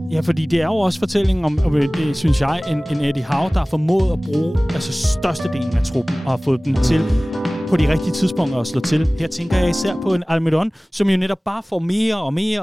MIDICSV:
0, 0, Header, 1, 3, 480
1, 0, Start_track
1, 0, Tempo, 689655
1, 864, Time_signature, 4, 2, 24, 8
1, 7088, End_track
2, 0, Start_track
2, 0, Title_t, "Tine electric piano"
2, 0, Program_c, 0, 4
2, 0, Note_on_c, 0, 43, 53
2, 0, Note_on_c, 0, 53, 47
2, 0, Note_on_c, 0, 59, 60
2, 38, Control_c, 0, 64, 127
2, 595, Note_off_c, 0, 43, 0
2, 597, Note_off_c, 0, 53, 0
2, 599, Note_off_c, 0, 59, 0
2, 873, Control_c, 0, 64, 0
2, 995, Control_c, 0, 64, 127
2, 1101, Note_on_c, 0, 67, 67
2, 1103, Note_on_c, 0, 48, 47
2, 1106, Note_on_c, 0, 52, 48
2, 1109, Note_on_c, 0, 57, 58
2, 1246, Note_on_c, 0, 69, 81
2, 1262, Note_off_c, 0, 67, 0
2, 1449, Note_off_c, 0, 48, 0
2, 1451, Note_off_c, 0, 52, 0
2, 1452, Note_off_c, 0, 57, 0
2, 1585, Note_on_c, 0, 72, 83
2, 1588, Note_off_c, 0, 69, 0
2, 1693, Note_off_c, 0, 72, 0
2, 1825, Note_on_c, 0, 76, 101
2, 2517, Note_off_c, 0, 76, 0
2, 2786, Note_on_c, 0, 44, 52
2, 2791, Note_on_c, 0, 54, 51
2, 2794, Control_c, 0, 64, 0
2, 2795, Note_on_c, 0, 59, 58
2, 2896, Control_c, 0, 64, 127
2, 3026, Note_on_c, 0, 68, 75
2, 3172, Note_on_c, 0, 70, 86
2, 3184, Note_off_c, 0, 68, 0
2, 3477, Note_off_c, 0, 44, 0
2, 3478, Note_off_c, 0, 70, 0
2, 3480, Note_off_c, 0, 54, 0
2, 3481, Note_off_c, 0, 59, 0
2, 3509, Note_on_c, 0, 75, 91
2, 3747, Note_on_c, 0, 43, 50
2, 3752, Note_on_c, 0, 53, 51
2, 3754, Note_off_c, 0, 75, 0
2, 3754, Control_c, 0, 64, 0
2, 3755, Note_on_c, 0, 59, 57
2, 3755, Note_on_c, 0, 74, 91
2, 3897, Control_c, 0, 64, 127
2, 4442, Note_off_c, 0, 74, 0
2, 4678, Note_off_c, 0, 43, 0
2, 4680, Note_off_c, 0, 53, 0
2, 4682, Note_off_c, 0, 59, 0
2, 4691, Note_on_c, 0, 57, 105
2, 4696, Note_on_c, 0, 60, 93
2, 4704, Note_on_c, 0, 62, 93
2, 4707, Note_on_c, 0, 67, 95
2, 4711, Note_on_c, 0, 71, 106
2, 4712, Control_c, 0, 64, 0
2, 4830, Control_c, 0, 64, 127
2, 4984, Note_off_c, 0, 57, 0
2, 4986, Note_off_c, 0, 60, 0
2, 4990, Note_off_c, 0, 62, 0
2, 4992, Note_off_c, 0, 67, 0
2, 4993, Note_off_c, 0, 71, 0
2, 5093, Note_on_c, 0, 57, 77
2, 5099, Note_on_c, 0, 60, 71
2, 5101, Note_on_c, 0, 62, 77
2, 5107, Note_on_c, 0, 67, 75
2, 5113, Note_on_c, 0, 71, 96
2, 5362, Note_off_c, 0, 57, 0
2, 5364, Note_off_c, 0, 60, 0
2, 5365, Note_off_c, 0, 62, 0
2, 5368, Note_off_c, 0, 67, 0
2, 5371, Note_off_c, 0, 71, 0
2, 5417, Note_on_c, 0, 57, 78
2, 5422, Note_on_c, 0, 60, 72
2, 5426, Note_on_c, 0, 62, 68
2, 5429, Note_on_c, 0, 67, 69
2, 5434, Note_on_c, 0, 71, 80
2, 6160, Note_off_c, 0, 57, 0
2, 6163, Note_off_c, 0, 60, 0
2, 6165, Note_off_c, 0, 62, 0
2, 6167, Note_off_c, 0, 67, 0
2, 6169, Note_off_c, 0, 71, 0
2, 6615, Note_on_c, 0, 57, 100
2, 6617, Note_on_c, 0, 60, 104
2, 6623, Note_on_c, 0, 62, 99
2, 6627, Note_on_c, 0, 65, 108
2, 6633, Note_on_c, 0, 72, 107
2, 6634, Control_c, 0, 64, 0
2, 6734, Control_c, 0, 64, 127
2, 7088, Note_off_c, 0, 57, 0
2, 7088, Note_off_c, 0, 60, 0
2, 7088, Note_off_c, 0, 62, 0
2, 7088, Note_off_c, 0, 65, 0
2, 7088, Note_off_c, 0, 72, 0
2, 7088, End_track
3, 0, Start_track
3, 0, Title_t, "Drums"
3, 863, Note_on_c, 9, 36, 81
3, 867, Note_on_c, 9, 42, 71
3, 933, Note_off_c, 9, 36, 0
3, 936, Note_off_c, 9, 42, 0
3, 1025, Note_on_c, 9, 42, 38
3, 1095, Note_off_c, 9, 42, 0
3, 1097, Note_on_c, 9, 36, 80
3, 1100, Note_on_c, 9, 42, 68
3, 1167, Note_off_c, 9, 36, 0
3, 1170, Note_off_c, 9, 42, 0
3, 1262, Note_on_c, 9, 42, 46
3, 1332, Note_off_c, 9, 42, 0
3, 1349, Note_on_c, 9, 26, 83
3, 1349, Note_on_c, 9, 38, 98
3, 1359, Note_on_c, 9, 42, 74
3, 1419, Note_off_c, 9, 26, 0
3, 1419, Note_off_c, 9, 38, 0
3, 1428, Note_off_c, 9, 42, 0
3, 1501, Note_on_c, 9, 42, 41
3, 1570, Note_off_c, 9, 42, 0
3, 1586, Note_on_c, 9, 42, 61
3, 1587, Note_on_c, 9, 36, 80
3, 1655, Note_off_c, 9, 42, 0
3, 1656, Note_off_c, 9, 36, 0
3, 1728, Note_on_c, 9, 42, 43
3, 1798, Note_off_c, 9, 42, 0
3, 1832, Note_on_c, 9, 42, 74
3, 1901, Note_off_c, 9, 42, 0
3, 1989, Note_on_c, 9, 38, 26
3, 1989, Note_on_c, 9, 42, 38
3, 2051, Note_off_c, 9, 42, 0
3, 2051, Note_on_c, 9, 42, 51
3, 2058, Note_off_c, 9, 38, 0
3, 2121, Note_off_c, 9, 42, 0
3, 2209, Note_on_c, 9, 42, 46
3, 2279, Note_off_c, 9, 42, 0
3, 2310, Note_on_c, 9, 42, 67
3, 2311, Note_on_c, 9, 26, 87
3, 2311, Note_on_c, 9, 38, 115
3, 2379, Note_off_c, 9, 42, 0
3, 2381, Note_off_c, 9, 26, 0
3, 2381, Note_off_c, 9, 38, 0
3, 2448, Note_on_c, 9, 36, 83
3, 2458, Note_on_c, 9, 42, 44
3, 2517, Note_off_c, 9, 36, 0
3, 2527, Note_off_c, 9, 42, 0
3, 2547, Note_on_c, 9, 42, 54
3, 2616, Note_off_c, 9, 42, 0
3, 2704, Note_on_c, 9, 42, 47
3, 2773, Note_off_c, 9, 42, 0
3, 2780, Note_on_c, 9, 42, 74
3, 2782, Note_on_c, 9, 36, 88
3, 2849, Note_off_c, 9, 42, 0
3, 2851, Note_off_c, 9, 36, 0
3, 2944, Note_on_c, 9, 42, 32
3, 3014, Note_off_c, 9, 42, 0
3, 3016, Note_on_c, 9, 42, 70
3, 3086, Note_off_c, 9, 42, 0
3, 3165, Note_on_c, 9, 36, 81
3, 3181, Note_on_c, 9, 42, 49
3, 3235, Note_off_c, 9, 36, 0
3, 3250, Note_off_c, 9, 42, 0
3, 3267, Note_on_c, 9, 26, 77
3, 3268, Note_on_c, 9, 38, 91
3, 3277, Note_on_c, 9, 42, 71
3, 3337, Note_off_c, 9, 26, 0
3, 3337, Note_off_c, 9, 38, 0
3, 3346, Note_off_c, 9, 42, 0
3, 3419, Note_on_c, 9, 42, 45
3, 3488, Note_off_c, 9, 42, 0
3, 3504, Note_on_c, 9, 42, 65
3, 3508, Note_on_c, 9, 36, 82
3, 3573, Note_off_c, 9, 42, 0
3, 3578, Note_off_c, 9, 36, 0
3, 3649, Note_on_c, 9, 42, 44
3, 3719, Note_off_c, 9, 42, 0
3, 3750, Note_on_c, 9, 42, 81
3, 3820, Note_off_c, 9, 42, 0
3, 3911, Note_on_c, 9, 42, 45
3, 3978, Note_off_c, 9, 42, 0
3, 3978, Note_on_c, 9, 42, 52
3, 3991, Note_on_c, 9, 36, 81
3, 3994, Note_on_c, 9, 38, 32
3, 4047, Note_off_c, 9, 42, 0
3, 4061, Note_off_c, 9, 36, 0
3, 4064, Note_off_c, 9, 38, 0
3, 4132, Note_on_c, 9, 42, 52
3, 4202, Note_off_c, 9, 42, 0
3, 4230, Note_on_c, 9, 42, 70
3, 4232, Note_on_c, 9, 26, 87
3, 4232, Note_on_c, 9, 38, 103
3, 4300, Note_off_c, 9, 42, 0
3, 4302, Note_off_c, 9, 26, 0
3, 4302, Note_off_c, 9, 38, 0
3, 4380, Note_on_c, 9, 42, 48
3, 4450, Note_off_c, 9, 42, 0
3, 4470, Note_on_c, 9, 42, 50
3, 4540, Note_off_c, 9, 42, 0
3, 4626, Note_on_c, 9, 42, 45
3, 4696, Note_off_c, 9, 42, 0
3, 4703, Note_on_c, 9, 49, 81
3, 4705, Note_on_c, 9, 36, 94
3, 4706, Note_on_c, 9, 42, 81
3, 4773, Note_off_c, 9, 49, 0
3, 4775, Note_off_c, 9, 36, 0
3, 4776, Note_off_c, 9, 42, 0
3, 4865, Note_on_c, 9, 42, 34
3, 4935, Note_off_c, 9, 42, 0
3, 4937, Note_on_c, 9, 42, 72
3, 4938, Note_on_c, 9, 36, 80
3, 5007, Note_off_c, 9, 42, 0
3, 5008, Note_off_c, 9, 36, 0
3, 5103, Note_on_c, 9, 42, 49
3, 5172, Note_off_c, 9, 42, 0
3, 5186, Note_on_c, 9, 26, 88
3, 5187, Note_on_c, 9, 38, 108
3, 5196, Note_on_c, 9, 42, 72
3, 5256, Note_off_c, 9, 26, 0
3, 5256, Note_off_c, 9, 38, 0
3, 5266, Note_off_c, 9, 42, 0
3, 5341, Note_on_c, 9, 42, 44
3, 5410, Note_off_c, 9, 42, 0
3, 5424, Note_on_c, 9, 42, 66
3, 5428, Note_on_c, 9, 36, 89
3, 5493, Note_off_c, 9, 42, 0
3, 5497, Note_off_c, 9, 36, 0
3, 5563, Note_on_c, 9, 42, 50
3, 5633, Note_off_c, 9, 42, 0
3, 5669, Note_on_c, 9, 42, 79
3, 5738, Note_off_c, 9, 42, 0
3, 5826, Note_on_c, 9, 38, 32
3, 5826, Note_on_c, 9, 42, 47
3, 5891, Note_off_c, 9, 42, 0
3, 5891, Note_on_c, 9, 42, 53
3, 5896, Note_off_c, 9, 38, 0
3, 5961, Note_off_c, 9, 42, 0
3, 6050, Note_on_c, 9, 42, 49
3, 6119, Note_off_c, 9, 42, 0
3, 6151, Note_on_c, 9, 42, 67
3, 6153, Note_on_c, 9, 26, 87
3, 6153, Note_on_c, 9, 38, 101
3, 6221, Note_off_c, 9, 42, 0
3, 6222, Note_off_c, 9, 26, 0
3, 6223, Note_off_c, 9, 38, 0
3, 6289, Note_on_c, 9, 36, 75
3, 6298, Note_on_c, 9, 42, 49
3, 6358, Note_off_c, 9, 36, 0
3, 6367, Note_off_c, 9, 42, 0
3, 6391, Note_on_c, 9, 42, 59
3, 6461, Note_off_c, 9, 42, 0
3, 6547, Note_on_c, 9, 42, 52
3, 6616, Note_off_c, 9, 42, 0
3, 6626, Note_on_c, 9, 36, 90
3, 6629, Note_on_c, 9, 42, 78
3, 6696, Note_off_c, 9, 36, 0
3, 6699, Note_off_c, 9, 42, 0
3, 6790, Note_on_c, 9, 42, 35
3, 6859, Note_off_c, 9, 42, 0
3, 6865, Note_on_c, 9, 42, 69
3, 6934, Note_off_c, 9, 42, 0
3, 7028, Note_on_c, 9, 42, 49
3, 7088, Note_off_c, 9, 42, 0
3, 7088, End_track
0, 0, End_of_file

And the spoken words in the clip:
Ja, fordi det er jo også fortællingen om, om øh, øh, øh, synes jeg, en, en Eddie Howe, der har formået at bruge altså, størstedelen af truppen og har fået dem mm. til på de rigtige tidspunkter at slå til. Her tænker jeg især på en Almidon, som jo netop bare får mere og mere